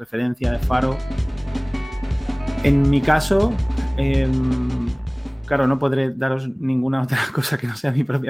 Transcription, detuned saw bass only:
0, 0, Header, 1, 2, 480
1, 0, Start_track
1, 0, Key_signature, 3, "minor"
1, 0, Tempo, 370370
1, 572, Time_signature, 4, 2, 24, 8
1, 10564, End_track
2, 0, Start_track
2, 0, Title_t, "Detuned saw bass"
2, 0, Program_c, 0, 39
2, 572, Note_on_c, 0, 30, 101
2, 1399, Note_off_c, 0, 30, 0
2, 1419, Note_on_c, 0, 30, 79
2, 1754, Note_off_c, 0, 30, 0
2, 1774, Note_on_c, 0, 30, 83
2, 2235, Note_off_c, 0, 30, 0
2, 2253, Note_on_c, 0, 30, 87
2, 2368, Note_off_c, 0, 30, 0
2, 2495, Note_on_c, 0, 30, 98
2, 3321, Note_off_c, 0, 30, 0
2, 3341, Note_on_c, 0, 30, 82
2, 3675, Note_off_c, 0, 30, 0
2, 3933, Note_on_c, 0, 30, 84
2, 4395, Note_off_c, 0, 30, 0
2, 4438, Note_on_c, 0, 35, 99
2, 5252, Note_off_c, 0, 35, 0
2, 5257, Note_on_c, 0, 35, 83
2, 5593, Note_off_c, 0, 35, 0
2, 5609, Note_on_c, 0, 35, 85
2, 6073, Note_off_c, 0, 35, 0
2, 6089, Note_on_c, 0, 35, 84
2, 6205, Note_off_c, 0, 35, 0
2, 6317, Note_on_c, 0, 33, 104
2, 7152, Note_off_c, 0, 33, 0
2, 7178, Note_on_c, 0, 33, 83
2, 7770, Note_on_c, 0, 28, 86
2, 7790, Note_off_c, 0, 33, 0
2, 7899, Note_on_c, 0, 38, 89
2, 7919, Note_off_c, 0, 28, 0
2, 8013, Note_on_c, 0, 31, 81
2, 8032, Note_off_c, 0, 38, 0
2, 8230, Note_off_c, 0, 31, 0
2, 10564, End_track
0, 0, End_of_file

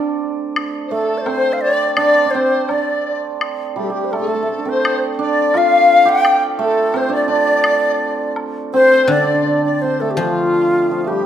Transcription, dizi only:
0, 0, Header, 1, 2, 480
1, 0, Start_track
1, 0, Tempo, 706714
1, 383, Time_signature, 2, 2, 24, 8
1, 5191, Tempo, 722022
1, 7593, End_track
2, 0, Start_track
2, 0, Title_t, "Dizi"
2, 0, Program_c, 0, 73
2, 588, Note_on_c, 0, 72, 58
2, 619, Note_on_c, 0, 69, 83
2, 629, Note_off_c, 0, 72, 0
2, 860, Note_on_c, 0, 72, 85
2, 870, Note_off_c, 0, 69, 0
2, 1097, Note_off_c, 0, 72, 0
2, 1102, Note_on_c, 0, 74, 94
2, 1324, Note_off_c, 0, 74, 0
2, 1348, Note_on_c, 0, 74, 99
2, 1588, Note_on_c, 0, 72, 84
2, 1598, Note_off_c, 0, 74, 0
2, 1842, Note_on_c, 0, 74, 70
2, 1852, Note_off_c, 0, 72, 0
2, 2200, Note_off_c, 0, 74, 0
2, 2557, Note_on_c, 0, 67, 72
2, 2645, Note_off_c, 0, 67, 0
2, 2662, Note_on_c, 0, 67, 69
2, 2824, Note_on_c, 0, 69, 77
2, 2834, Note_off_c, 0, 67, 0
2, 3176, Note_off_c, 0, 69, 0
2, 3181, Note_on_c, 0, 72, 85
2, 3396, Note_off_c, 0, 72, 0
2, 3536, Note_on_c, 0, 74, 93
2, 3779, Note_on_c, 0, 77, 99
2, 3790, Note_off_c, 0, 74, 0
2, 4138, Note_on_c, 0, 79, 105
2, 4148, Note_off_c, 0, 77, 0
2, 4366, Note_off_c, 0, 79, 0
2, 4481, Note_on_c, 0, 69, 89
2, 4730, Note_on_c, 0, 72, 84
2, 4740, Note_off_c, 0, 69, 0
2, 4842, Note_on_c, 0, 74, 94
2, 4852, Note_off_c, 0, 72, 0
2, 4937, Note_off_c, 0, 74, 0
2, 4941, Note_on_c, 0, 74, 86
2, 5637, Note_off_c, 0, 74, 0
2, 5915, Note_on_c, 0, 72, 99
2, 6161, Note_on_c, 0, 74, 79
2, 6171, Note_off_c, 0, 72, 0
2, 6519, Note_off_c, 0, 74, 0
2, 6523, Note_on_c, 0, 74, 72
2, 6645, Note_on_c, 0, 72, 63
2, 6655, Note_off_c, 0, 74, 0
2, 6768, Note_on_c, 0, 69, 62
2, 6778, Note_off_c, 0, 72, 0
2, 6850, Note_on_c, 0, 67, 48
2, 6860, Note_off_c, 0, 69, 0
2, 6892, Note_on_c, 0, 65, 73
2, 6902, Note_off_c, 0, 67, 0
2, 7447, Note_off_c, 0, 65, 0
2, 7451, Note_on_c, 0, 69, 49
2, 7479, Note_on_c, 0, 67, 68
2, 7489, Note_off_c, 0, 69, 0
2, 7593, Note_off_c, 0, 67, 0
2, 7593, End_track
0, 0, End_of_file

